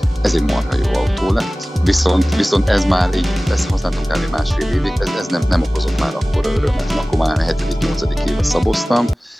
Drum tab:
RD |x-x-x-x-x-x-x-x-|xxx-x-x-x-x-xxxx|x-x-x-x-x---x-x-|xxx-x-x-x-x-x-x-|
HH |xx-xxx-xxx-xxx-x|xx-xxx-xxx-xxx-x|xx-xxx-xxx-xxx-x|xx-xxx-xxx-xxx-x|
SD |--o-o-------o---|---oo------ooooo|--o-o-------o---|---oo------oo---|
BD |o------o-o-o----|o------o-oo-----|o------o-o------|o------o-oo-----|

RD |x-x-x---x-x-x-x-|
HH |xx-xxx-xxx-xxx-x|
SD |--o-o-------o---|
BD |o--------o-o----|